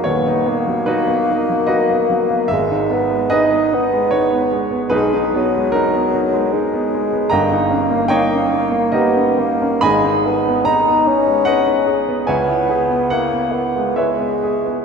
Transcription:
<<
  \new Staff \with { instrumentName = "Grand piano" } { \time 3/4 \key gis \minor \tempo 4 = 74 cis''4 <dis' fis' b'>4 <fis' b' dis''>4 | e''4 <gis' b' dis''>4 cis''4 | <dis' gis' b'>4 ais'4 r4 | <dis'' g'' ais''>4 <cis'' dis'' g''>4 <g' ais' dis''>4 |
<dis'' gis'' b''>4 ais''4 <b' dis'' fis''>4 | <cis'' e'' gis''>4 fis''4 <b' cis'' e''>4 | }
  \new Staff \with { instrumentName = "Grand piano" } { \time 3/4 \key gis \minor <dis,, dis,>16 dis'16 b16 fis8 b16 dis'16 fis16 dis'16 b16 fis16 b16 | gis,,16 dis'16 b16 gis16 dis'16 b16 dis'16 gis16 dis'16 b16 gis16 b16 | b,,16 dis'16 b16 gis16 dis'16 b16 dis'16 gis16 dis'16 b16 gis16 b16 | <g,, g,>16 dis'16 cis'16 ais16 dis'16 cis'16 dis'16 ais16 dis'16 cis'16 ais16 cis'16 |
<gis,, gis,>16 dis'16 gis'16 b16 dis'16 b16 dis'16 gis16 dis'16 b16 gis'16 b16 | cis,16 e'16 gis'16 b16 e'16 b16 e'16 gis16 e'16 b16 gis'16 b16 | }
  \new Staff \with { instrumentName = "Bassoon" } { \time 3/4 \key gis \minor b8 ais2~ ais8 | gis8 b8 dis'8 b4 r8 | gis8 fis4. gis4 | ais2 b8 ais8 |
gis8 b8 dis'8 cis'4 r8 | b4 ais8 b8 gis4 | }
>>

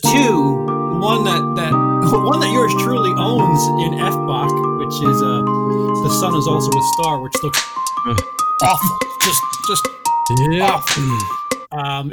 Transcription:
<<
  \new Staff \with { instrumentName = "Celesta" } { \time 4/4 \key g \phrygian \tempo 4 = 144 bes''4 r8 d'''4 c'''8 d'''4 | ees'''4 c'''4 c'''8 d'''8 ees'''8 r8 | bes''4 r8 d'''4 c'''8 d'''4 | ees'''4 c'''4 c'''8 d'''8 c'''4 |
bes''4 r8 d'''4 c'''8 d'''4 | ees'''4 c'''4 c'''8 d'''8 ees'''8 r8 | bes''4 r8 d'''4 c'''8 d'''4 | }
  \new Staff \with { instrumentName = "Synth keys" } { \time 4/4 \key g \phrygian <d bes f' g'>4~ <d bes f' g'>16 r16 <d bes f' g'>4 <d bes f' g'>4~ <d bes f' g'>16 r16 | <c g ees' g'>4~ <c g ees' g'>16 r16 <c g ees' g'>4 <c g ees' g'>4 <c g ees' g'>8 | <d bes f' g'>4~ <d bes f' g'>16 r16 <d bes f' g'>4 <d bes f' g'>4~ <d bes f' g'>16 r16 | <c aes ees' aes'>4~ <c aes ees' aes'>16 r16 <c aes ees' aes'>4 <c aes ees' aes'>4 <c aes ees' aes'>8 |
r1 | r1 | r1 | }
  \new DrumStaff \with { instrumentName = "Drums" } \drummode { \time 4/4 r4 r4 r4 r4 | r4 r4 r4 r4 | r4 r4 r4 r4 | r4 r4 r4 r4 |
hh8 hh16 hh16 r8 <hh ss>8 <hc hh>8. hh16 r8 <hh ss>8 | hh8 hh16 hh16 r8 <hh ss>8 hc8. hh16 hh8 <hh ss>8 | hh8 hh16 hh16 r8 <hh ss>8 <hc hh>8. hh16 r8 <hh ss>8 | }
>>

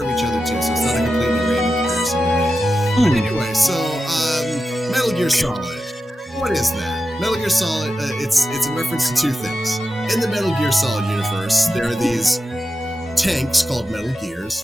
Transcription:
<<
  \new Staff \with { instrumentName = "Violin" } { \time 4/4 \key e \major \tempo 4 = 115 gis''8. fis''4 e''16 dis''4 fis''8 b''8 | gis''8. a''16 gis''8 b''8 a''8. gis''16 fis''8 e''8 | e''4 dis''2 r4 | gis''8. a''16 gis''8 b''8 a''8. a''16 cis'''8 cis'''8 |
b''8. cis'''16 b''8 dis'''8 cis'''8. cis'''16 b''8 a''8 | b''8. a''16 gis''8 fis''8 e''8. a''16 gis''8 fis''8 | fis''4 e''2 e''8 a''8 | }
  \new Staff \with { instrumentName = "Violin" } { \time 4/4 \key e \major b'4 gis'8 a'8 b'2 | b'2 cis''2 | b'2.~ b'8 r8 | gis'16 b'16 gis'16 b'16 gis'16 b'16 gis'16 b'16 a'16 cis''16 a'16 cis''16 a'16 cis''16 a'16 cis''16 |
fis''16 dis''16 fis''16 dis''16 fis''16 dis''16 fis''16 dis''16 fis''16 dis''16 fis''16 dis''16 fis''16 dis''16 fis''16 dis''16 | gis''16 e''16 gis''16 e''16 gis''16 e''16 gis''16 e''16 e''16 cis''16 e''16 cis''16 b'16 a'16 b'16 a'16 | b'16 gis'16 b'16 gis'16 b'8. cis''16 b'8 dis''8 cis''8. cis''16 | }
  \new Staff \with { instrumentName = "Viola" } { \time 4/4 \key e \major b'4 cis''8 b'4. dis''4 | cis''4 b'4 a'4 cis''4 | b'4 b'8. cis''16 b'8 dis''8 cis''8. cis''16 | cis''4 b'4 cis''4 a'4 |
gis'4 fis'4 a'4 b'4 | e''4 dis''4 cis''4 b'4 | b'2.~ b'8 r8 | }
  \new Staff \with { instrumentName = "Cello" } { \clef bass \time 4/4 \key e \major dis,1 | e,4 gis,4 a,4 cis4 | b,2.~ b,8 r8 | e,2 a,2 |
b,2 a,2 | gis,2 a,4 b,4 | e,2.~ e,8 r8 | }
>>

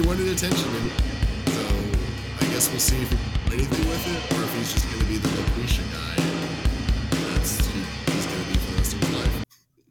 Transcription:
\new DrumStaff \with { instrumentName = "Drums" } \drummode { \time 4/4 \tempo 4 = 127 <cymc bd>8 cymc8 <cymc sn>8 cymc8 <cymc bd>8 <cymc bd>8 <cymc sn>8 <cymc bd>8 | <cymc bd>8 cymc8 <cymc sn>8 cymc8 <cymc bd>8 <cymc bd>8 bd16 bd16 bd16 sn16 | <cymc bd>8 cymc8 <cymc sn>8 cymc8 <cymc bd>8 <cymc bd>8 <cymc sn>8 <cymc bd>8 | <cymc bd>8 cymc8 <cymc sn>8 cymc8 <cymc bd>8 <cymc bd>8 <cymc sn>8 <cymc bd>8 |
<cymc bd>8 cymc8 <cymc sn>8 cymc8 <cymc bd>8 <cymc bd>8 <cymc sn>8 <cymc bd>8 | }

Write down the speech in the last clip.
wanted attention, and so I guess we'll see if he can do anything with it, or if he's just going to be the Loqueesha guy, and that's who he's going to be for the rest of his life.